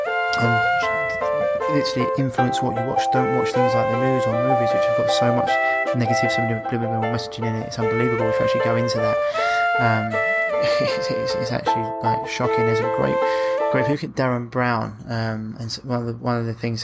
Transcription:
0.05 0.42 A4 medium
0.05 0.43 C5 medium
0.05 0.85 F5 medium
0.05 0.43 F5 medium
0.44 0.63 A4 soft
0.44 0.63 C5 medium
0.44 0.62 F5 medium
0.63 0.81 C5 soft
0.63 0.82 F5 medium
0.82 1.19 A4 medium
0.82 1.20 C5 medium
0.82 1.23 E5 medium
1.21 1.40 A4 medium
1.21 1.40 C5 medium
1.21 1.60 D5 medium
1.21 1.40 F5 medium
1.41 1.59 C5 soft
1.41 1.60 F5 soft
1.60 1.98 A4 medium
1.60 1.98 C5 medium
1.60 2.15 C5 medium
1.60 1.99 F5 soft
2.00 2.18 A4 soft
2.00 2.18 C5 medium
2.00 2.17 F5 medium
2.18 2.37 C5 soft
2.18 2.37 F5 soft
2.38 2.75 E4 medium
2.38 2.76 G4 medium
2.38 2.75 C5 medium
2.38 2.75 E5 medium
2.38 2.76 G5 medium
2.76 2.95 E4 medium
2.76 2.96 C5 medium
2.76 2.95 E5 medium
2.76 2.95 G5 medium
2.96 3.15 E4 soft
2.96 3.15 C5 soft
2.96 3.15 G5 soft
3.13 3.52 E4 medium
3.13 3.50 A4 medium
3.13 3.53 C5 medium
3.13 3.51 E5 soft
3.13 3.53 G5 medium
3.53 3.73 E4 medium
3.53 3.65 B4 medium
3.53 3.73 C5 medium
3.53 3.72 E5 medium
3.53 3.71 G5 medium
3.65 4.33 C5 medium
3.73 3.92 E4 soft
3.73 3.93 C5 soft
3.73 3.92 G5 soft
3.93 4.31 E4 medium
3.93 4.31 G4 medium
3.93 4.32 C5 medium
3.93 4.31 E5 medium
3.93 4.32 G5 medium
4.32 4.50 E4 soft
4.32 4.50 C5 medium
4.32 5.47 D5 medium
4.32 4.51 E5 soft
4.32 4.49 G5 soft
4.50 4.69 E4 soft
4.50 4.69 C5 soft
4.50 4.69 G5 soft
4.70 5.06 E4 soft
4.70 5.07 C5 medium
4.70 5.06 E5 medium
4.70 5.07 G5 medium
5.07 5.27 E4 soft
5.07 5.28 C5 medium
5.07 5.27 E5 soft
5.07 5.26 G5 medium
5.28 5.46 E4 soft
5.28 5.46 C5 soft
5.28 5.46 G5 soft
5.47 5.84 E4 medium
5.47 5.86 G4 medium
5.47 5.84 C5 medium
5.47 5.84 E5 medium
5.47 5.83 E5 medium
5.47 5.86 G5 medium
5.85 6.05 E4 medium
5.85 6.05 C5 medium
5.85 5.93 D5 medium
5.85 6.05 E5 medium
5.85 6.04 G5 medium
6.05 6.23 E4 soft
6.05 6.23 C5 soft
6.05 6.61 E5 medium
6.05 6.24 G5 soft
6.24 6.63 E4 medium
6.24 6.63 C5 soft
6.24 6.62 E5 soft
6.24 6.63 G5 soft
6.63 6.83 E4 soft
6.63 6.82 C5 medium
6.63 6.83 E5 soft
6.63 6.81 G5 soft
6.83 7.01 E4 soft
6.83 7.02 C5 soft
6.83 7.02 G5 soft
7.02 7.40 A4 medium
7.02 7.41 D5 medium
7.02 7.41 F5 medium
7.42 7.60 A4 medium
7.42 7.61 D5 medium
7.42 7.60 F5 medium
7.61 7.81 D5 soft
7.61 7.80 F5 soft
7.81 8.19 A4 medium
7.81 8.21 A4 medium
7.81 8.19 D5 medium
7.81 8.20 F5 medium
8.19 8.38 A4 medium
8.19 8.97 C5 medium
8.19 8.38 D5 medium
8.19 8.38 F5 medium
8.39 8.58 D5 soft
8.39 8.58 F5 soft
8.59 8.96 A4 medium
8.59 8.97 D5 medium
8.59 8.97 F5 medium
8.96 9.16 A4 soft
8.96 9.33 D5 medium
8.96 9.16 D5 medium
8.96 9.16 F5 soft
9.17 9.36 D5 soft
9.17 9.35 F5 soft
9.33 10.07 F5 medium
9.37 9.73 A4 medium
9.37 9.74 D5 medium
9.37 9.75 F5 medium
9.74 9.93 A4 soft
9.74 9.94 D5 soft
9.74 9.93 F5 soft
9.94 10.13 D5 soft
9.94 10.13 F5 soft
10.11 10.51 A4 medium
10.11 10.52 D5 medium
10.11 10.51 E5 medium
10.50 10.71 A4 medium
10.50 10.89 D5 medium
10.50 10.71 D5 medium
10.54 10.70 F5 medium
10.71 10.90 D5 soft
10.71 10.90 F5 soft
10.88 11.28 A4 soft
10.88 11.46 C5 medium
10.88 11.29 D5 medium
10.92 11.29 F5 medium
11.29 11.48 A4 soft
11.29 11.48 D5 soft
11.29 11.46 F5 soft
11.47 11.67 D5 soft
11.47 11.66 F5 soft
11.66 12.03 E4 medium
11.66 12.04 A4 medium
11.66 12.05 C5 medium
11.66 12.03 E5 medium
11.66 12.04 A5 medium
12.04 12.24 E4 medium
12.04 12.23 A4 medium
12.04 12.24 E5 medium
12.04 12.23 A5 medium
12.24 12.42 E4 soft
12.24 12.43 A4 soft
12.24 12.43 A5 medium
12.43 12.82 E4 medium
12.43 12.84 A4 medium
12.43 12.82 A4 medium
12.43 12.81 E5 soft
12.43 12.83 A5 medium
12.82 13.02 E4 medium
12.82 13.02 A4 medium
12.82 13.59 C5 medium
12.82 13.02 E5 medium
12.82 13.01 A5 medium
13.02 13.21 E4 soft
13.02 13.21 A4 soft
13.02 13.21 A5 soft
13.21 13.59 E4 medium
13.21 13.59 A4 medium
13.21 13.60 C5 medium
13.21 13.59 E5 medium
13.21 13.60 A5 medium
13.58 13.78 E4 soft
13.58 13.78 A4 medium
13.58 13.93 D5 medium
13.58 13.79 E5 medium
13.58 13.77 A5 soft
13.78 13.93 E4 soft
13.78 13.93 A4 soft
13.78 13.93 A5 soft

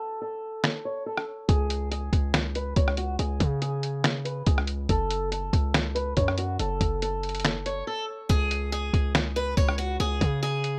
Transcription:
0.00 0.19 A4 loud
0.22 0.61 A4 medium
0.64 finger snap medium
0.64 snare loud
0.85 1.02 C#5 medium
1.06 1.24 A4 medium
1.18 cross-stick loud
1.48 2.10 C#2 loud
1.48 1.89 G#4 loud
1.48 kick loud
1.48 closed hi-hat medium
1.70 closed hi-hat medium
1.91 2.31 G#4 medium
1.91 closed hi-hat medium
2.13 2.74 C#2 loud
2.13 kick loud
2.13 closed hi-hat medium
2.34 finger snap medium
2.34 cross-stick medium
2.34 snare loud
2.34 closed hi-hat medium
2.55 2.73 B4 medium
2.55 closed hi-hat medium
2.76 3.17 C#2 loud
2.76 2.94 C#5 medium
2.76 kick loud
2.76 closed hi-hat medium
2.88 cross-stick loud
2.97 3.15 F#4 medium
2.97 closed hi-hat medium
3.19 3.40 C#2 loud
3.19 3.59 G#4 medium
3.19 closed hi-hat medium
3.40 4.43 C#3 loud
3.40 kick loud
3.40 closed hi-hat medium
3.62 4.02 G#4 medium
3.62 closed hi-hat medium
3.83 closed hi-hat medium
4.04 finger snap medium
4.04 cross-stick medium
4.04 snare loud
4.04 closed hi-hat medium
4.25 4.42 B4 medium
4.25 closed hi-hat medium
4.46 4.88 C#2 loud
4.46 4.64 G#4 medium
4.46 kick loud
4.46 closed hi-hat medium
4.58 cross-stick loud
4.67 closed hi-hat medium
4.89 5.51 F#1 loud
4.89 5.30 A4 loud
4.89 kick loud
4.89 closed hi-hat medium
5.11 closed hi-hat medium
5.32 5.72 A4 medium
5.32 closed hi-hat medium
5.53 6.14 C#2 loud
5.53 kick loud
5.53 closed hi-hat medium
5.74 finger snap medium
5.74 cross-stick medium
5.74 snare loud
5.74 closed hi-hat medium
5.95 6.13 B4 medium
5.95 closed hi-hat medium
6.17 6.58 F#2 loud
6.17 6.34 C#5 medium
6.17 kick loud
6.17 closed hi-hat medium
6.28 cross-stick loud
6.38 6.55 F#4 medium
6.38 closed hi-hat medium
6.59 6.80 F#1 loud
6.59 6.99 A4 medium
6.59 closed hi-hat medium
6.81 7.83 F#1 loud
6.81 kick loud
6.81 closed hi-hat medium
7.02 7.42 A4 medium
7.02 closed hi-hat medium
7.23 closed hi-hat soft
7.29 closed hi-hat medium
7.35 closed hi-hat medium
7.40 closed hi-hat medium
7.45 finger snap medium
7.45 snare loud
7.45 closed hi-hat medium
7.66 7.83 C#5 medium
7.66 closed hi-hat medium
7.87 8.04 A4 medium
8.29 8.91 C#2 loud
8.29 8.69 G#4 loud
8.29 kick loud
8.29 closed hi-hat medium
8.51 closed hi-hat medium
8.72 9.12 G#4 medium
8.72 closed hi-hat medium
8.94 9.55 C#2 loud
8.94 kick loud
8.94 closed hi-hat medium
9.15 finger snap medium
9.15 cross-stick medium
9.15 snare loud
9.15 closed hi-hat medium
9.36 9.53 B4 medium
9.36 closed hi-hat medium
9.57 9.98 C#2 loud
9.57 9.75 C#5 medium
9.57 kick loud
9.57 closed hi-hat medium
9.69 cross-stick loud
9.78 9.96 F#4 medium
9.78 closed hi-hat medium
10.00 10.20 C#2 loud
10.00 10.40 G#4 loud
10.00 closed hi-hat medium
10.21 10.79 C#3 loud
10.21 kick loud
10.21 closed hi-hat medium
10.43 10.79 G#4 medium
10.43 closed hi-hat medium
10.64 closed hi-hat medium

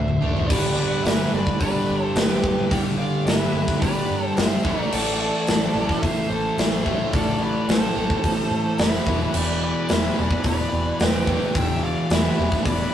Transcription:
0.00 0.17 D2 medium
0.00 0.19 D3 medium
0.00 0.19 A3 medium
0.00 0.46 C5 medium
0.00 0.47 E5 loud
0.08 mid tom medium
0.21 0.44 F#1 medium
0.21 0.47 D3 medium
0.21 0.48 A3 medium
0.21 0.48 D4 loud
0.21 floor tom medium
0.37 floor tom medium
0.47 0.87 G1 loud
0.47 1.58 G2 medium
0.47 1.59 D3 loud
0.47 0.75 B4 medium
0.47 0.75 D5 loud
0.47 kick loud
0.47 crash loud
0.51 1.60 G3 loud
0.77 1.03 B4 medium
0.77 1.04 D5 medium
1.04 1.23 G1 medium
1.04 1.31 B4 medium
1.04 1.33 E5 loud
1.04 snare loud
1.04 open hi-hat medium
1.32 1.51 G1 medium
1.32 1.60 B4 medium
1.32 1.59 D5 medium
1.47 kick medium
1.59 1.79 G1 loud
1.59 2.68 G2 medium
1.59 2.70 D3 medium
1.59 2.71 G3 medium
1.59 2.01 B4 medium
1.59 2.06 D5 loud
1.59 kick medium
1.59 open hi-hat medium
1.89 2.07 G1 medium
2.01 2.12 A4 medium
2.06 2.17 C5 loud
2.15 2.52 G1 loud
2.15 2.67 G4 medium
2.15 2.73 B4 loud
2.15 snare loud
2.15 open hi-hat medium
2.44 kick medium
2.69 3.08 G1 loud
2.69 3.79 G2 loud
2.69 3.81 D3 loud
2.69 3.81 G3 medium
2.69 2.79 D5 medium
2.69 2.79 G5 loud
2.69 kick loud
2.69 open hi-hat medium
2.98 3.25 D5 medium
2.98 3.26 F5 medium
3.26 3.45 G1 medium
3.26 3.78 B4 medium
3.26 3.83 E5 loud
3.26 snare loud
3.26 open hi-hat medium
3.54 3.73 G1 medium
3.68 kick loud
3.68 snare soft
3.80 4.01 G1 loud
3.80 4.62 G2 medium
3.80 4.62 D3 medium
3.80 4.21 B4 medium
3.80 4.27 D5 medium
3.80 kick medium
3.80 open hi-hat medium
3.84 4.64 G3 loud
4.10 4.28 G2 medium
4.21 4.32 A4 medium
4.27 4.37 C5 medium
4.36 4.56 G1 medium
4.36 4.77 C5 medium
4.36 4.82 E5 loud
4.36 snare loud
4.36 open hi-hat medium
4.63 4.84 A1 medium
4.63 5.78 A2 medium
4.63 5.76 E3 medium
4.63 kick loud
4.67 5.74 A3 loud
4.77 4.88 A#4 medium
4.82 4.94 D5 loud
4.91 5.30 A1 loud
4.91 5.17 A4 medium
4.91 5.18 D5 loud
4.91 crash loud
5.19 6.00 A4 medium
5.19 6.02 D5 medium
5.47 5.67 A1 medium
5.47 snare loud
5.47 open hi-hat medium
5.74 5.94 A1 medium
5.74 6.83 A2 medium
5.74 6.86 E3 medium
5.74 6.84 A3 medium
5.89 kick medium
5.89 snare soft
6.02 6.22 A1 loud
6.02 6.29 C5 medium
6.02 6.28 E5 medium
6.02 kick loud
6.02 open hi-hat medium
6.30 6.49 A1 medium
6.30 6.57 A4 medium
6.30 6.59 C5 loud
6.57 6.95 A1 medium
6.57 7.09 C5 medium
6.57 7.13 E5 loud
6.57 snare loud
6.57 open hi-hat medium
6.84 7.94 A2 medium
6.84 7.96 E3 loud
6.84 7.93 A3 loud
6.84 kick medium
7.13 7.51 A1 medium
7.13 7.39 A4 medium
7.13 7.39 D5 loud
7.13 kick loud
7.13 open hi-hat medium
7.42 7.67 B4 medium
7.42 7.71 D5 medium
7.68 7.87 A1 medium
7.68 8.75 A4 medium
7.68 8.84 C5 medium
7.68 snare loud
7.68 open hi-hat medium
7.94 8.15 A1 medium
7.94 9.08 E3 medium
7.94 9.04 A3 medium
7.99 9.06 A2 medium
8.10 kick loud
8.24 8.43 A1 loud
8.24 kick medium
8.24 open hi-hat medium
8.51 8.70 A2 medium
8.78 8.97 F1 medium
8.78 9.30 B4 medium
8.78 9.37 E5 medium
8.78 snare loud
8.78 open hi-hat medium
8.94 snare soft
9.05 9.25 E1 medium
9.05 10.19 E2 medium
9.05 10.16 B2 medium
9.05 10.16 E3 loud
9.05 kick loud
9.33 9.71 E1 loud
9.33 9.60 B4 medium
9.33 crash loud
9.38 9.62 D5 loud
9.61 9.87 B4 medium
9.61 9.91 D5 medium
9.88 10.08 E1 medium
9.88 10.14 B4 medium
9.88 snare loud
9.88 open hi-hat medium
9.93 10.20 E5 loud
10.16 10.36 E1 medium
10.16 11.25 E2 medium
10.16 11.26 B2 medium
10.16 11.30 E3 medium
10.16 10.43 B4 medium
10.21 10.46 D5 medium
10.31 kick medium
10.44 10.63 E1 medium
10.44 10.96 B4 medium
10.44 11.03 D5 medium
10.44 kick loud
10.44 open hi-hat medium
10.72 10.90 E1 medium
11.00 11.37 E1 loud
11.00 11.52 G4 medium
11.00 11.58 B4 medium
11.00 snare loud
11.00 open hi-hat medium
11.26 12.35 E2 loud
11.26 12.36 B2 medium
11.26 kick medium
11.30 12.37 E3 loud
11.55 11.93 E1 loud
11.55 11.82 E5 medium
11.55 11.85 G5 loud
11.55 kick loud
11.55 open hi-hat medium
11.83 12.09 D5 medium
11.83 12.11 F5 medium
12.10 12.29 E1 medium
12.10 12.62 B4 medium
12.10 12.66 E5 medium
12.10 snare loud
12.10 open hi-hat medium
12.37 12.57 E1 medium
12.37 12.94 E2 medium
12.37 12.94 B2 medium
12.37 12.94 E3 medium
12.52 kick medium
12.52 snare soft
12.65 12.84 E1 loud
12.65 12.94 B4 medium
12.65 12.94 D5 medium
12.65 kick medium
12.65 open hi-hat medium

